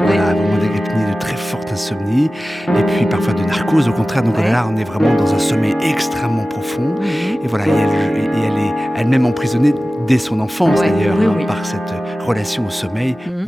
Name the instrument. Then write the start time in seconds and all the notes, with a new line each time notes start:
grand piano
0.00 F3 G#3
0.05 D#4 G4
2.67 F3 G3
2.72 D#4 G4
2.76 G#3
5.00 D#3 A#3
5.05 C#4 G#4
7.66 D#3 A#3
7.71 C#4 G#4
10.66 F3 G#3
10.70 D#4 G4